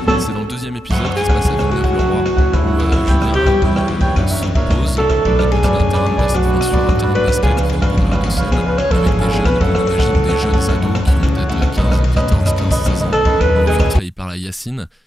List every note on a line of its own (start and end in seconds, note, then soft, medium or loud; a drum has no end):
0.07 0.18 A1 loud
0.07 0.17 F#3 loud
0.07 0.17 A3 medium
0.07 0.17 C#4 medium
0.07 0.17 F#4 medium
0.07 0.14 A4 loud
0.07 0.17 A4 medium
0.07 0.17 C#5 medium
0.07 kick medium
0.07 snare medium
0.90 1.25 F#2 loud
0.90 1.42 F#3 medium
0.90 1.03 E4 medium
0.90 1.03 A4 medium
0.90 1.03 C#5 medium
0.90 1.04 F#5 medium
0.90 kick medium
0.90 crash medium
1.05 1.16 A4 soft
1.05 1.16 C#5 soft
1.05 1.16 F#5 soft
1.05 cross-stick medium
1.17 1.68 G#4 medium
1.17 muted cavaquinho stroke soft
1.17 ride soft
1.28 1.41 C#2 loud
1.28 1.67 A3 medium
1.28 1.67 E4 medium
1.28 1.67 G#4 medium
1.28 1.57 A4 medium
1.28 1.57 C#5 medium
1.28 1.56 F#5 medium
1.28 kick medium
1.28 cross-stick medium
1.28 ride soft
1.45 1.80 C#2 medium
1.45 1.97 C#3 medium
1.45 kick medium
1.45 ride soft
1.59 1.70 A4 medium
1.59 1.71 C#5 medium
1.59 1.71 F#5 medium
1.59 cross-stick medium
1.71 1.95 A3 medium
1.71 1.84 E4 soft
1.71 1.95 E4 medium
1.71 2.56 F#4 medium
1.71 1.95 G#4 medium
1.71 1.84 A4 soft
1.71 1.84 C#5 soft
1.71 1.83 F#5 medium
1.71 ride soft
1.82 2.30 F#2 medium
1.82 1.98 A4 medium
1.82 1.98 C#5 medium
1.82 1.97 F#5 medium
1.82 kick medium
1.82 ride soft
1.99 2.51 F#3 medium
1.99 2.36 A3 medium
1.99 2.12 E4 medium
1.99 2.36 E4 medium
1.99 2.36 G#4 medium
1.99 2.12 A4 soft
1.99 2.12 C#5 medium
1.99 2.11 F#5 medium
1.99 kick medium
1.99 cross-stick medium
1.99 ride soft
2.12 2.24 A4 soft
2.12 2.24 C#5 soft
2.12 2.25 F#5 medium
2.25 muted cavaquinho stroke soft
2.25 cross-stick medium
2.25 ride soft
2.36 2.50 C#2 medium
2.36 2.76 A3 medium
2.36 2.76 E4 medium
2.36 2.76 G#4 medium
2.36 2.65 A4 medium
2.36 2.65 C#5 medium
2.36 2.64 F#5 medium
2.36 kick medium
2.36 ride soft
2.53 3.00 D2 medium
2.53 3.05 C#3 medium
2.53 3.34 E4 medium
2.53 kick medium
2.53 cross-stick medium
2.53 ride soft
2.67 2.78 A4 soft
2.67 2.78 C#5 soft
2.67 2.79 F#5 medium
2.78 3.03 A3 medium
2.78 2.92 E4 medium
2.78 3.04 E4 medium
2.78 3.04 G#4 medium
2.78 2.92 A4 medium
2.78 2.91 C#5 medium
2.78 2.90 F#5 medium
2.78 ride soft
2.91 3.06 A4 soft
2.91 3.06 C#5 soft
2.91 3.05 F#5 soft
2.91 kick medium
2.91 cross-stick medium
2.91 ride medium
3.07 3.43 C#2 loud
3.07 3.60 C#3 medium
3.07 3.34 G3 medium
3.07 3.34 B3 medium
3.07 3.20 E4 medium
3.07 3.34 E4 medium
3.07 3.20 B4 medium
3.07 3.21 C#5 medium
3.07 3.20 G5 medium
3.07 kick medium
3.07 ride soft
3.21 3.33 B4 soft
3.21 3.33 C#5 soft
3.21 3.34 G5 soft
3.21 cross-stick medium
3.34 3.65 G4 loud
3.34 muted cavaquinho stroke soft
3.34 ride medium
3.45 3.58 G2 loud
3.45 3.84 G3 medium
3.45 3.85 B3 medium
3.45 3.85 E4 medium
3.45 3.74 B4 medium
3.45 3.74 C#5 medium
3.45 3.73 G5 medium
3.45 kick medium
3.45 cross-stick medium
3.45 ride soft
3.62 3.97 G2 medium
3.62 4.14 C#3 medium
3.62 3.90 E4 medium
3.62 kick medium
3.62 ride soft
3.76 3.87 B4 medium
3.76 3.88 C#5 medium
3.76 3.89 G5 medium
3.76 cross-stick medium
3.88 4.05 G3 medium
3.88 4.05 B3 medium
3.88 4.01 E4 soft
3.88 4.06 E4 medium
3.88 4.02 B4 soft
3.88 4.01 C#5 medium
3.88 4.00 G5 medium
3.88 ride soft
3.99 4.13 E2 medium
3.99 4.16 B4 medium
3.99 4.15 C#5 medium
3.99 4.15 G5 medium
3.99 kick medium
3.99 ride medium
4.16 4.51 F#2 loud
4.16 4.69 F#2 medium
4.16 4.53 E3 medium
4.16 4.54 A#3 medium
4.16 4.54 D4 medium
4.16 4.29 F#4 medium
4.16 4.30 A#4 medium
4.16 4.30 C#5 medium
4.16 4.30 E5 medium
4.16 kick medium
4.16 cross-stick medium
4.16 ride soft
4.31 4.42 A#4 soft
4.31 4.43 C#5 soft
4.31 4.43 E5 medium
4.43 muted cavaquinho stroke soft
4.43 cross-stick medium
4.43 ride medium
4.54 4.67 C#2 medium
4.54 4.93 E3 medium
4.54 4.93 A#3 medium
4.54 4.93 D4 medium
4.54 4.83 A#4 medium
4.54 4.83 C#5 medium
4.54 4.83 E5 medium
4.54 kick medium
4.54 ride medium
4.70 5.17 C2 medium
4.70 kick medium
4.70 cross-stick medium
4.70 ride soft
4.86 4.97 A#4 soft
4.86 4.97 C#5 soft
4.86 4.98 E5 medium
4.97 5.21 E3 medium
4.97 5.21 A#3 medium
4.97 5.21 D4 medium
4.97 5.10 F#4 medium
4.97 5.49 A4 loud
4.97 5.11 A#4 medium
4.97 5.10 C#5 medium
4.97 5.09 E5 medium
4.97 ride medium
5.09 5.25 A#4 soft
5.09 5.24 C#5 soft
5.09 5.24 E5 soft
5.09 kick medium
5.09 cross-stick medium
5.09 ride soft
5.25 5.60 B1 loud
5.25 5.77 B2 medium
5.25 5.62 F#3 medium
5.25 5.62 A3 medium
5.25 5.38 D4 medium
5.25 5.62 D4 medium
5.25 5.38 A4 medium
5.25 5.39 B4 medium
5.25 5.38 D5 medium
5.25 kick medium
5.25 ride soft
5.39 5.50 A4 soft
5.39 5.51 B4 soft
5.39 5.51 D5 medium
5.39 cross-stick medium
5.51 6.37 G#4 loud
5.51 muted cavaquinho stroke soft
5.51 ride medium
5.62 5.76 F#2 medium
5.62 6.02 F#3 medium
5.62 6.02 A3 medium
5.62 6.03 D4 medium
5.62 5.92 A4 soft
5.62 5.92 B4 medium
5.62 5.91 D5 medium
5.62 kick medium
5.62 cross-stick medium
5.62 ride soft
5.79 6.31 F#2 medium
5.79 6.15 F#2 medium
5.79 kick medium
5.79 ride medium
5.93 6.05 A4 medium
5.93 6.05 B4 medium
5.93 6.06 D5 medium
5.93 cross-stick medium
6.06 6.23 F#3 medium
6.06 6.23 A3 medium
6.06 6.19 D4 soft
6.06 6.23 D4 medium
6.06 6.18 A4 medium
6.06 6.17 B4 medium
6.06 6.17 D5 medium
6.06 ride soft
6.17 6.65 B1 medium
6.17 6.33 A4 medium
6.17 6.32 B4 medium
6.17 6.32 D5 medium
6.17 kick medium
6.17 ride soft
6.33 6.86 B2 medium
6.33 6.60 F#3 medium
6.33 6.60 A3 medium
6.33 6.46 D4 medium
6.33 6.60 D4 medium
6.33 7.14 F#4 medium
6.33 6.47 A4 medium
6.33 6.47 B4 soft
6.33 6.47 D5 medium
6.33 kick medium
6.33 cross-stick medium
6.33 ride soft
6.48 6.59 A4 soft
6.48 6.60 B4 medium
6.48 6.60 D5 soft
6.60 muted cavaquinho stroke soft
6.60 cross-stick medium
6.60 ride soft
6.71 6.85 F#2 medium
6.71 7.10 F#3 medium
6.71 7.11 A3 medium
6.71 7.11 D4 medium
6.71 7.01 A4 soft
6.71 7.01 B4 medium
6.71 7.00 D5 medium
6.71 kick medium
6.71 ride soft
6.88 7.40 F#2 medium
6.88 7.35 G#2 medium
6.88 kick medium
6.88 cross-stick medium
6.88 ride soft
7.03 7.14 A4 soft
7.03 7.15 B4 medium
7.03 7.15 D5 soft
7.14 7.38 F#3 medium
7.14 7.38 A3 medium
7.14 7.28 D4 medium
7.14 7.39 D4 medium
7.14 7.28 A4 medium
7.14 7.41 B4 medium
7.14 7.27 B4 medium
7.14 7.26 D5 medium
7.14 ride soft
7.27 7.42 A4 soft
7.27 7.42 B4 soft
7.27 7.41 D5 medium
7.27 kick medium
7.27 cross-stick medium
7.27 ride medium
7.43 7.78 C#2 loud
7.43 7.95 C#3 medium
7.43 7.80 F3 medium
7.43 7.80 B3 medium
7.43 7.80 D4 medium
7.43 7.55 F4 medium
7.43 7.60 G#4 medium
7.43 7.56 B4 medium
7.43 7.56 C#5 medium
7.43 7.56 F5 medium
7.43 kick medium
7.43 ride soft
7.57 7.69 B4 soft
7.57 7.69 C#5 soft
7.57 7.69 F5 soft
7.57 cross-stick medium
7.70 muted cavaquinho stroke soft
7.70 ride medium
7.80 7.93 G#1 loud
7.80 8.19 F3 medium
7.80 8.20 B3 medium
7.80 8.20 D4 medium
7.80 8.10 B4 medium
7.80 8.09 C#5 medium
7.80 8.09 F5 medium
7.80 kick medium
7.80 cross-stick medium
7.80 ride medium
7.97 8.32 G#1 medium
7.97 8.49 G#2 medium
7.97 kick medium
7.97 ride medium
8.12 8.24 B4 medium
8.12 8.24 C#5 medium
8.12 8.24 F5 medium
8.12 cross-stick medium
8.24 8.40 F3 medium
8.24 8.41 B3 medium
8.24 8.41 D4 medium
8.24 8.37 F4 soft
8.24 8.37 B4 soft
8.24 8.37 C#5 soft
8.24 8.36 F5 soft
8.24 ride medium
8.35 8.82 C#2 medium
8.35 8.50 F5 medium
8.35 kick medium
8.35 ride medium
8.39 8.51 B4 medium
8.39 8.51 C#5 medium
8.52 9.04 C#3 medium
8.52 8.77 F3 medium
8.52 8.78 B3 medium
8.52 8.78 D4 medium
8.52 8.65 F4 soft
8.52 8.68 G#4 medium
8.52 8.65 B4 medium
8.52 8.65 C#5 medium
8.52 8.66 F5 medium
8.52 kick medium
8.52 cross-stick medium
8.52 ride soft
8.66 8.79 B4 medium
8.66 8.78 B4 soft
8.66 8.78 C#5 soft
8.66 8.78 F5 medium
8.78 8.93 C#5 loud
8.78 cross-stick medium
8.78 ride soft
8.89 9.02 G#1 medium
8.89 9.28 F3 medium
8.89 9.28 B3 medium
8.89 9.29 D4 medium
8.89 9.08 A4 medium
8.89 9.19 B4 medium
8.89 9.18 C#5 medium
8.89 9.18 F5 medium
8.89 kick medium
8.89 ride medium
9.06 9.52 G#1 medium
9.06 9.58 G#2 medium
9.06 9.22 G#4 medium
9.06 kick medium
9.06 cross-stick medium
9.06 ride soft
9.20 9.34 A4 medium
9.20 9.32 B4 soft
9.20 9.32 C#5 soft
9.20 9.33 F5 medium
9.32 9.56 F3 medium
9.32 9.56 B3 medium
9.32 9.56 D4 medium
9.32 9.46 F4 medium
9.32 9.47 G#4 medium
9.32 9.46 B4 medium
9.32 9.45 C#5 medium
9.32 9.44 F5 medium
9.32 ride soft
9.45 9.62 B4 medium
9.45 9.59 B4 soft
9.45 9.59 C#5 soft
9.45 9.59 F5 soft
9.45 kick medium
9.45 cross-stick medium
9.45 ride medium
9.60 10.12 F#2 medium
9.60 9.95 F#2 loud
9.60 9.86 E3 soft
9.60 9.86 A3 medium
9.60 9.86 C#4 medium
9.60 9.73 E4 medium
9.60 11.24 A4 medium
9.60 9.73 A4 medium
9.60 9.74 C#5 medium
9.60 9.74 F#5 medium
9.60 kick medium
9.60 ride soft
9.75 9.86 A4 soft
9.75 9.87 C#5 soft
9.75 9.87 F#5 soft
9.75 cross-stick medium
9.87 muted cavaquinho stroke soft
9.87 ride medium
9.98 10.11 C#2 loud
9.98 10.37 E3 medium
9.98 10.37 A3 medium
9.98 10.37 C#4 medium
9.98 10.27 A4 medium
9.98 10.27 C#5 medium
9.98 10.26 F#5 medium
9.98 kick medium
9.98 cross-stick medium
9.98 ride medium
10.15 10.50 C#2 medium
10.15 10.66 C#3 medium
10.15 kick medium
10.15 ride soft
10.29 10.40 A4 soft
10.29 10.41 C#5 medium
10.29 10.41 F#5 medium
10.29 cross-stick medium
10.41 10.64 E3 medium
10.41 10.65 A3 medium
10.41 10.65 C#4 medium
10.41 10.54 E4 soft
10.41 10.54 A4 soft
10.41 10.53 C#5 soft
10.41 10.52 F#5 medium
10.41 ride soft
10.52 11.00 F#2 loud
10.52 10.68 A4 medium
10.52 10.67 C#5 medium
10.52 10.67 F#5 medium
10.52 kick medium
10.52 ride medium
10.68 11.21 F#2 medium
10.68 10.95 E3 medium
10.68 10.95 A3 medium
10.68 10.95 C#4 medium
10.68 10.81 E4 medium
10.68 10.82 A4 soft
10.68 10.82 C#5 medium
10.68 10.82 F#5 medium
10.68 kick medium
10.68 cross-stick medium
10.68 ride soft
10.83 10.94 A4 soft
10.83 10.94 C#5 soft
10.83 10.95 F#5 medium
10.95 muted cavaquinho stroke soft
10.95 cross-stick medium
10.95 ride soft
11.06 11.19 C#2 medium
11.06 11.46 E3 medium
11.06 11.46 A3 medium
11.06 11.46 C#4 medium
11.06 11.36 A4 medium
11.06 11.35 C#5 medium
11.06 11.35 F#5 medium
11.06 kick medium
11.06 ride soft
11.23 11.70 C#2 loud
11.23 11.75 C#3 medium
11.23 kick medium
11.23 cross-stick medium
11.23 ride soft
11.37 11.48 A4 soft
11.37 11.48 C#5 soft
11.37 11.49 F#5 medium
11.49 11.66 E3 medium
11.49 11.67 A3 medium
11.49 11.67 C#4 medium
11.49 11.62 E4 medium
11.49 11.62 A4 medium
11.49 11.61 C#5 medium
11.49 11.60 F#5 medium
11.49 ride soft
11.61 11.76 A4 soft
11.61 11.76 C#5 soft
11.61 11.75 F#5 soft
11.61 kick medium
11.61 cross-stick medium
11.61 ride soft
11.77 12.12 B1 loud
11.77 12.30 B2 medium
11.77 12.03 D#3 medium
11.77 12.04 A3 medium
11.77 12.04 C#4 medium
11.77 11.90 D#4 medium
11.77 11.90 A4 medium
11.77 11.90 B4 medium
11.77 11.89 D#5 medium
11.77 kick medium
11.77 ride soft
11.91 12.03 A4 soft
11.91 12.03 B4 soft
11.91 12.04 D#5 soft
11.91 cross-stick medium
12.04 muted cavaquinho stroke soft
12.04 ride medium
12.15 12.28 F#2 loud
12.15 12.54 D#3 medium
12.15 12.54 A3 medium
12.15 12.55 C#4 medium
12.15 12.45 A4 medium
12.15 12.44 B4 medium
12.15 12.44 D#5 medium
12.15 kick medium
12.15 cross-stick medium
12.15 ride medium
12.32 12.67 F#2 medium
12.32 12.84 F#2 medium
12.32 kick medium
12.32 ride medium
12.46 12.58 A4 medium
12.46 12.58 B4 medium
12.46 12.58 D#5 medium
12.46 cross-stick medium
12.58 12.75 D#3 medium
12.58 12.75 A3 medium
12.58 12.76 C#4 medium
12.58 12.72 D#4 medium
12.58 12.72 A4 soft
12.58 12.71 B4 soft
12.58 12.70 D#5 medium
12.58 ride medium
12.69 13.17 B1 medium
12.69 12.86 A4 medium
12.69 12.85 B4 medium
12.69 12.85 D#5 medium
12.69 kick medium
12.69 ride medium
12.86 13.38 B2 medium
12.86 13.23 D#3 medium
12.86 13.23 A3 medium
12.86 13.23 C#4 medium
12.86 12.99 D#4 soft
12.86 13.00 A4 medium
12.86 13.00 B4 medium
12.86 12.99 D#5 medium
12.86 kick medium
12.86 cross-stick medium
12.86 ride soft
13.01 13.12 A4 soft
13.01 13.12 B4 soft
13.01 13.13 D#5 medium
13.13 13.42 A4 loud
13.13 muted cavaquinho stroke soft
13.13 cross-stick medium
13.13 ride medium
13.24 13.37 F#2 medium
13.24 13.63 D#3 medium
13.24 13.63 A3 medium
13.24 13.63 C#4 medium
13.24 13.54 A4 medium
13.24 13.53 B4 medium
13.24 13.53 D#5 medium
13.24 kick medium
13.24 ride medium
13.41 13.87 D#2 loud
13.41 13.93 F#2 medium
13.41 13.66 B4 loud
13.41 kick medium
13.41 cross-stick medium
13.41 ride medium
13.55 13.67 A4 soft
13.55 13.67 B4 medium
13.55 13.67 D#5 medium
13.67 13.84 D#3 medium
13.67 13.84 A3 medium
13.67 13.84 C#4 medium
13.67 13.80 D#4 medium
13.67 13.96 G#4 medium
13.67 13.81 A4 medium
13.67 13.80 B4 medium
13.67 13.79 D#5 medium
13.67 ride medium
13.80 13.94 A4 soft
13.80 13.94 B4 soft
13.80 13.93 D#5 soft
13.80 kick medium
13.80 cross-stick medium
13.80 ride medium
13.95 13.99 E2 loud
13.95 13.99 E3 medium
13.95 13.99 G#3 medium
13.95 13.99 E4 medium
13.95 13.99 F#4 medium
13.95 13.99 G#4 medium
13.95 kick medium
13.95 ride soft